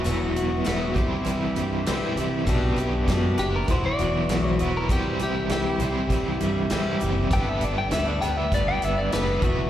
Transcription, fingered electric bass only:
\new Staff \with { instrumentName = "Fingered electric bass" } { \clef bass \time 4/4 \key g \major \tempo 4 = 99 e,,4 e,,8 c,8 c,8 g,8 c,8 c,8 | b,,8 b,,8 fis,8 fis,,8 e,,8 e,,8 b,,8 e,,8 | c,4 c,8 c,8 c,8 g,8 c,8 fis,,8 | g,,8 g,,8 d,8 d,8 g,,8 g,,8 fis,,8 e,,8 | }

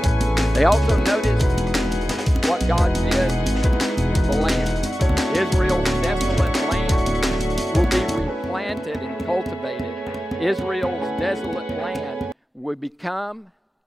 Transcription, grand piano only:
\new Staff \with { instrumentName = "Grand piano" } { \time 4/4 \key a \major \tempo 4 = 175 <a cis' e' b' gis''>2~ <a cis' e' b' gis''>8 <a cis' e' gis' b'>16 r4 r16 | <gis dis' e' fis' b'>2~ <gis dis' e' fis' b'>8 r4. | <gis dis' e' fis' b'>2~ <gis dis' e' fis' b'>8 <gis dis' e' fis' b'>16 r4 r16 | <gis dis' e' fis' b'>2 r8 <a d' e' fis' cis''>16 r4 r16 |
<a d' e' fis' cis''>2~ <a d' e' fis' cis''>8 <a d' e' fis' cis''>16 r4 r16 | <a d' e' fis' cis'''>2~ <a d' e' fis' cis'''>8 <a d' e' fis' cis''>16 r4 r16 | <a cis' e' b' gis''>1~ | <a cis' e' b' gis''>1 |
<a cis' e' b' gis''>1 | }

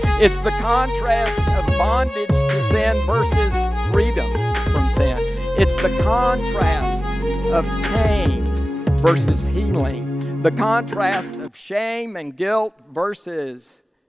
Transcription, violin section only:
\new Staff \with { instrumentName = "Violin section" } { \time 4/4 \key ges \lydian \tempo 4 = 146 aes'8 ges'8 aes'8 bes'8 bes'8 aes'4. | des''8 c''8 des''8 des''4. c''8 bes'8 | aes'8 ges'8 aes'8 bes'8 bes'8 aes'4. | c''8 bes'8 c''8 c''4. c''8 bes'8 |
aes'8 ges'8 aes'8 bes'8 bes'8 aes'4. | r1 | r1 | }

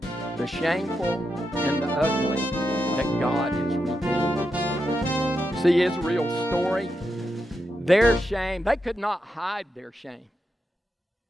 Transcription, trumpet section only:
\new Staff \with { instrumentName = "Trumpet section" } { \time 6/8 \key bes \major \tempo 4. = 120 f'4 g'8 f'8. g'16 a'8 | bes'8. g'16 a'8 bes'8. c''16 d''8 | a'4 c''8 c''4.~ | c''2~ c''8 r8 |
f'4 g'8 f'8. a'16 bes'8 | c''4 g'8 a'8. bes'16 a'8 | bes'2.~ | bes'4. r4. |
bes'8 r2 r8 | }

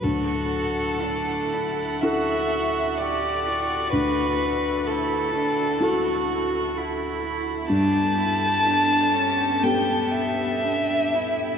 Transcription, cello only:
\new Staff \with { instrumentName = "Cello" } { \time 4/4 \key d \major \tempo 4 = 63 fis'4 d'8 e'8 fis'4 g'8 fis'8~ | fis'4 e'8 d'8 fis'4 e'4 | d'8 e'8 d'8 cis'8 b4 d'8 e'8 | }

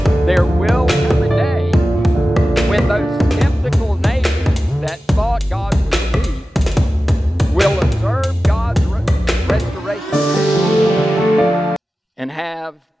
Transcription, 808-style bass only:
\new Staff \with { instrumentName = "808-style bass" } { \clef bass \time 4/4 \key d \minor \tempo 4 = 143 d,8. d,8 f,16 d,8 d16 d,16 a,8. f,8. | bes,,8 bes,16 bes,,8 bes,16 bes,,8. f,16 bes,8 r8 f,8 | d,8 d16 d,8 f,16 d,8. f,16 d,8 d8 r8 | g,,4 bes,16 g,,16 g,,8 bes,,8 g,,8 r8 g,,8 |
d,8. d,8 f,16 d,8 d16 d,16 a,8. f,8. | bes,,8 bes,16 bes,,8 bes,16 bes,,8. f,16 bes,8 r4 | r1 | }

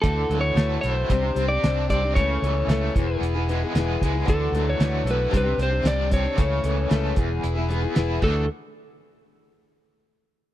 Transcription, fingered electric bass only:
\new Staff \with { instrumentName = "Fingered electric bass" } { \clef bass \time 4/4 \key e \mixolydian \tempo 4 = 114 d,8 d,8 d,8 b,,8 c,8 c,8 c,4 | cis,8 cis,8 cis,8 e,,8 e,,4 e,,8 cis,8 | d,8 d,8 d,8 b,,8 c,8 c,8 c,4 | cis,8 cis,8 cis,8 e,,8 e,,4 e,,8 d,8 |
r1 | }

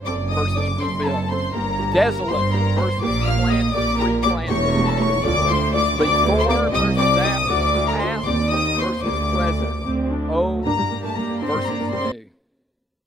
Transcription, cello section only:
\new Staff \with { instrumentName = "Cello section" } { \clef bass \time 6/8 \key g \minor \tempo 4. = 80 fis,4. fis,4. | g,4. g,4. | bes,4. bes,4. | e,4. d,4. |
d,4. c,4. | d,4. ees,4. | d,4. d,4. | bes8. a16 bes8 c'8 bes8 c'8 | }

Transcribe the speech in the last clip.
versus rebuilt, desolate versus plant, replanted and fruitful, before versus after, past versus present, old versus new.